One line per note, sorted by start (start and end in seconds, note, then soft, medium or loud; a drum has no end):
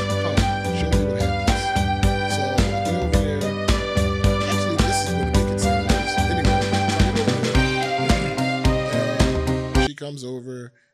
0.00 0.37 G2 medium
0.00 0.92 G2 medium
0.00 0.38 D3 medium
0.00 0.36 G3 medium
0.00 0.08 B3 loud
0.00 0.37 B3 medium
0.00 0.09 D4 medium
0.00 0.38 D4 medium
0.00 0.10 G4 medium
0.00 0.10 B4 loud
0.00 0.39 B4 medium
0.00 0.34 D5 medium
0.08 0.33 G2 medium
0.08 0.31 B3 medium
0.08 0.32 D4 medium
0.08 0.32 G4 medium
0.08 0.32 B4 medium
0.08 closed hi-hat medium
0.36 0.60 G2 medium
0.36 0.65 G3 medium
0.36 0.59 B3 medium
0.36 0.66 B3 medium
0.36 0.59 D4 medium
0.36 0.65 D4 medium
0.36 0.60 G4 medium
0.36 0.63 B4 medium
0.36 0.60 D5 medium
0.36 0.81 G5 medium
0.36 kick loud
0.36 snare loud
0.36 closed hi-hat medium
0.64 0.88 F2 medium
0.64 0.87 B3 medium
0.64 0.93 B3 soft
0.64 0.87 D4 medium
0.64 0.93 D4 soft
0.64 0.87 G4 medium
0.64 0.93 B4 medium
0.64 0.88 B4 medium
0.64 closed hi-hat medium
0.68 0.92 G3 soft
0.81 floor tom medium
0.91 1.20 G2 medium
0.91 1.71 G2 medium
0.91 1.15 G2 medium
0.91 1.21 D3 medium
0.91 1.21 G3 medium
0.91 1.14 B3 loud
0.91 1.21 B3 medium
0.91 1.14 D4 medium
0.91 1.20 D4 medium
0.91 1.15 G4 medium
0.91 1.15 B4 loud
0.91 1.18 B4 medium
0.91 kick medium
0.91 closed hi-hat medium
1.19 1.56 G2 medium
1.19 1.46 G3 soft
1.19 1.42 B3 medium
1.19 1.47 B3 soft
1.19 1.42 D4 medium
1.19 1.48 D4 medium
1.19 1.42 G4 medium
1.19 1.48 B4 medium
1.19 1.43 D5 medium
1.19 1.47 F5 medium
1.19 closed hi-hat medium
1.19 floor tom medium
1.47 1.75 G3 medium
1.47 1.69 B3 medium
1.47 1.76 B3 medium
1.47 1.70 D4 medium
1.47 1.75 D4 medium
1.47 1.70 G4 medium
1.47 1.70 D5 medium
1.47 2.02 G5 loud
1.47 kick loud
1.47 snare loud
1.47 closed hi-hat medium
1.51 1.73 B4 medium
1.74 1.98 G2 medium
1.74 2.02 G3 soft
1.74 1.97 B3 medium
1.74 2.03 B3 soft
1.74 1.97 D4 medium
1.74 2.03 D4 medium
1.74 1.98 G4 medium
1.74 2.03 B4 medium
1.74 1.98 B4 medium
1.74 closed hi-hat medium
1.74 floor tom medium
2.02 2.58 G2 medium
2.02 2.26 G2 medium
2.02 2.58 D3 medium
2.02 2.57 G3 medium
2.02 2.25 B3 medium
2.02 2.57 B3 loud
2.02 2.25 D4 medium
2.02 2.59 D4 loud
2.02 2.25 G4 medium
2.02 2.59 B4 loud
2.02 2.26 D5 medium
2.02 2.55 G5 loud
2.02 kick medium
2.02 closed hi-hat medium
2.30 2.53 G2 medium
2.30 2.52 B3 medium
2.30 2.53 D4 medium
2.30 2.53 G4 medium
2.30 2.53 D5 medium
2.30 closed hi-hat medium
2.57 2.81 G2 medium
2.57 2.86 G3 medium
2.57 2.80 B3 medium
2.57 2.86 B3 medium
2.57 2.80 D4 medium
2.57 2.85 D4 medium
2.57 2.81 G4 medium
2.57 2.84 B4 medium
2.57 2.81 D5 medium
2.57 3.02 F5 medium
2.57 kick loud
2.57 snare loud
2.57 closed hi-hat medium
2.85 3.08 F2 medium
2.85 3.13 G3 soft
2.85 3.08 B3 medium
2.85 3.13 B3 medium
2.85 3.08 D4 medium
2.85 3.14 D4 soft
2.85 3.08 G4 medium
2.85 3.13 B4 medium
2.85 3.08 B4 medium
2.85 closed hi-hat medium
3.02 floor tom medium
3.12 3.41 G2 medium
3.12 3.92 G2 medium
3.12 3.36 G2 loud
3.12 3.41 D3 medium
3.12 3.41 G3 medium
3.12 3.35 B3 loud
3.12 3.42 B3 medium
3.12 3.35 D4 loud
3.12 3.41 D4 medium
3.12 3.36 G4 loud
3.12 3.39 B4 medium
3.12 3.36 D5 loud
3.12 kick medium
3.12 closed hi-hat medium
3.40 3.76 G2 medium
3.40 3.63 B3 medium
3.40 3.68 B3 soft
3.40 3.63 D4 medium
3.40 3.69 D4 medium
3.40 3.63 G4 medium
3.40 3.68 B4 medium
3.40 3.64 B4 medium
3.40 3.67 D#5 medium
3.40 closed hi-hat medium
3.44 3.67 G3 soft
3.68 3.96 G3 medium
3.68 3.90 B3 medium
3.68 3.97 B3 medium
3.68 3.91 D4 medium
3.68 3.96 D4 medium
3.68 3.91 G4 medium
3.68 3.91 B4 medium
3.68 3.94 B4 medium
3.68 4.23 D5 medium
3.68 kick loud
3.68 snare loud
3.68 clap medium
3.68 closed hi-hat medium
3.95 4.19 G2 medium
3.95 4.24 G3 soft
3.95 4.18 B3 medium
3.95 4.24 B3 soft
3.95 4.18 D4 medium
3.95 4.24 D4 medium
3.95 4.19 G4 medium
3.95 4.23 B4 medium
3.95 4.19 D5 medium
3.95 closed hi-hat medium
3.95 floor tom medium
4.23 4.79 G2 medium
4.23 4.47 G2 medium
4.23 4.79 D3 medium
4.23 4.78 G3 loud
4.23 4.46 B3 medium
4.23 4.79 B3 medium
4.23 4.46 D4 medium
4.23 4.80 D4 loud
4.23 4.46 G4 medium
4.23 4.47 B4 loud
4.23 4.80 B4 medium
4.23 4.75 D5 medium
4.23 kick loud
4.23 closed hi-hat medium
4.40 snare soft
4.51 4.74 G2 medium
4.51 4.73 B3 medium
4.51 4.74 D4 medium
4.51 4.74 G4 medium
4.51 4.74 D5 medium
4.51 closed hi-hat medium
4.78 5.02 G2 medium
4.78 5.07 G3 medium
4.78 5.01 B3 medium
4.78 5.07 B3 medium
4.78 5.01 D4 medium
4.78 5.06 D4 medium
4.78 5.01 G4 medium
4.78 5.02 B4 medium
4.78 5.19 G5 medium
4.78 kick loud
4.78 snare loud
4.78 clap medium
4.78 closed hi-hat medium
4.82 5.05 B4 medium
5.06 5.29 F2 medium
5.06 5.34 G3 soft
5.06 5.28 B3 medium
5.06 5.34 B3 soft
5.06 5.29 D4 medium
5.06 5.34 D4 medium
5.06 5.29 G4 medium
5.06 5.34 B4 medium
5.06 5.29 D5 medium
5.06 closed hi-hat medium
5.23 floor tom medium
5.33 5.62 G2 medium
5.33 6.13 G2 medium
5.33 5.57 G2 loud
5.33 5.62 D3 medium
5.33 5.62 G3 medium
5.33 5.56 B3 loud
5.33 5.63 B3 medium
5.33 5.56 D4 loud
5.33 5.62 D4 loud
5.33 5.56 G4 loud
5.33 5.57 B4 loud
5.33 5.60 B4 medium
5.33 kick loud
5.33 closed hi-hat medium
5.61 5.97 G2 medium
5.61 5.87 G3 soft
5.61 5.83 B3 medium
5.61 5.89 B3 medium
5.61 5.84 D4 medium
5.61 5.90 D4 medium
5.61 5.84 G4 medium
5.61 5.89 B4 medium
5.61 5.84 B4 medium
5.61 5.88 F5 medium
5.61 closed hi-hat medium
5.61 floor tom medium
5.89 6.17 G3 medium
5.89 6.11 B3 medium
5.89 6.17 B3 medium
5.89 6.12 D4 medium
5.89 6.17 D4 medium
5.89 6.12 G4 medium
5.89 6.15 B4 medium
5.89 6.12 D5 medium
5.89 6.41 G5 loud
5.89 kick loud
5.89 snare loud
5.89 clap loud
5.89 closed hi-hat medium
6.16 6.39 G2 medium
6.16 6.44 G3 soft
6.16 6.39 B3 medium
6.16 6.44 B3 medium
6.16 6.39 D4 medium
6.16 6.45 D4 medium
6.16 6.39 G4 medium
6.16 6.44 B4 medium
6.16 6.40 B4 medium
6.16 closed hi-hat medium
6.16 floor tom medium
6.44 6.99 G2 medium
6.44 6.67 G2 loud
6.44 7.00 D3 medium
6.44 6.99 G3 medium
6.44 6.66 B3 medium
6.44 6.99 B3 medium
6.44 6.67 D4 medium
6.44 7.00 D4 loud
6.44 6.67 G4 medium
6.44 6.67 B4 loud
6.44 7.01 B4 medium
6.44 7.24 G5 medium
6.44 kick loud
6.44 snare medium
6.60 snare medium
6.71 6.95 G2 medium
6.71 6.94 B3 medium
6.71 6.94 D4 medium
6.71 6.94 G4 medium
6.71 6.95 B4 medium
6.71 snare medium
6.88 snare medium
6.99 7.22 G2 loud
6.99 7.27 G3 medium
6.99 7.22 B3 medium
6.99 7.28 B3 medium
6.99 7.22 D4 medium
6.99 7.27 D4 medium
6.99 7.22 G4 medium
6.99 7.22 B4 medium
6.99 7.26 B4 medium
6.99 kick loud
6.99 snare medium
6.99 clap medium
7.15 snare medium
7.27 7.50 B2 loud
7.27 7.54 G3 soft
7.27 7.49 B3 medium
7.27 7.55 B3 medium
7.27 7.49 D4 medium
7.27 7.55 D4 medium
7.27 7.50 G4 medium
7.27 7.55 B4 medium
7.27 7.50 D5 loud
7.27 snare loud
7.43 snare medium
7.54 7.82 C3 medium
7.54 7.77 C3 loud
7.54 8.33 C3 medium
7.54 7.83 G3 medium
7.54 7.76 C4 medium
7.54 7.83 C4 loud
7.54 7.77 D#4 medium
7.54 7.83 D#4 loud
7.54 7.77 G4 medium
7.54 7.81 G4 medium
7.54 7.77 C5 medium
7.54 7.77 D#5 loud
7.54 7.80 G5 loud
7.54 kick loud
7.54 crash medium
7.82 8.04 C4 medium
7.82 8.09 C4 soft
7.82 8.04 D#4 medium
7.82 8.11 D#4 medium
7.82 8.10 G4 medium
7.82 8.05 G4 medium
7.82 8.05 C5 medium
7.82 8.05 D#5 medium
7.82 8.37 F5 loud
7.82 ride medium
7.98 8.21 C3 medium
8.09 8.37 G3 medium
8.09 8.31 C4 medium
8.09 8.38 C4 medium
8.09 8.32 D#4 medium
8.09 8.38 D#4 medium
8.09 8.32 G4 medium
8.09 8.36 G4 medium
8.09 8.32 C5 medium
8.09 8.32 D5 loud
8.09 kick loud
8.09 snare loud
8.09 clap loud
8.09 ride medium
8.37 8.60 C3 loud
8.37 8.59 C4 medium
8.37 8.65 C4 soft
8.37 8.59 D#4 medium
8.37 8.65 D#4 medium
8.37 8.65 G4 medium
8.37 8.60 G4 medium
8.37 8.60 C5 medium
8.37 8.60 D#5 medium
8.37 8.64 F5 medium
8.37 ride medium
8.65 9.20 C3 medium
8.65 8.87 C3 loud
8.65 9.18 G3 medium
8.65 8.87 C4 medium
8.65 9.20 C4 loud
8.65 8.87 D#4 medium
8.65 9.21 D#4 medium
8.65 8.87 G4 medium
8.65 9.21 G4 loud
8.65 8.87 C5 medium
8.65 9.44 D#5 medium
8.65 8.88 D#5 medium
8.65 kick loud
8.65 ride medium
8.92 9.15 A#2 medium
8.92 9.14 C4 medium
8.92 9.14 D#4 medium
8.92 9.15 G4 medium
8.92 9.15 C5 medium
8.92 9.15 D#5 medium
8.92 ride medium
9.19 9.43 C3 medium
9.19 9.47 G3 medium
9.19 9.42 C4 loud
9.19 9.48 C4 medium
9.19 9.42 D#4 medium
9.19 9.48 D#4 medium
9.19 9.42 G4 medium
9.19 9.46 G4 medium
9.19 9.42 C5 medium
9.19 9.43 D#5 loud
9.19 kick loud
9.19 snare loud
9.19 clap medium
9.19 ride medium
9.35 floor tom medium
9.47 9.70 C3 loud
9.47 9.69 C4 medium
9.47 9.75 C4 medium
9.47 9.69 D#4 medium
9.47 9.75 D#4 medium
9.47 9.75 G4 medium
9.47 9.70 G4 medium
9.47 9.70 C5 medium
9.47 9.70 D#5 medium
9.47 ride medium
9.74 9.87 C3 medium
9.74 9.87 C3 loud
9.74 9.87 C3 medium
9.74 9.87 G3 medium
9.74 9.87 C4 medium
9.74 9.87 D#4 medium
9.74 9.87 G4 medium
9.74 9.87 C5 medium
9.74 9.87 F5 loud
9.74 9.87 G5 loud
9.74 kick loud
9.74 ride medium